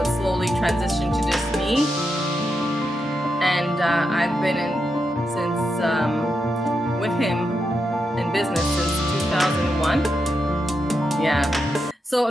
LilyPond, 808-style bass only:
\new Staff \with { instrumentName = "808-style bass" } { \clef bass \time 4/4 \key d \minor \tempo 4 = 141 bes,,8. bes,16. bes,,16. bes,,4 bes,,8. a,,8. | r1 | r1 | r1 |
r1 | d,4~ d,16 d16 d,16 d8 e,16 d,8. d,8.~ | d,4. d4 d,8. d16 r8 | }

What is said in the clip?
it's slowly transitioned to just me. And uh, I've been in since um, with him in business since 2001. Yeah. So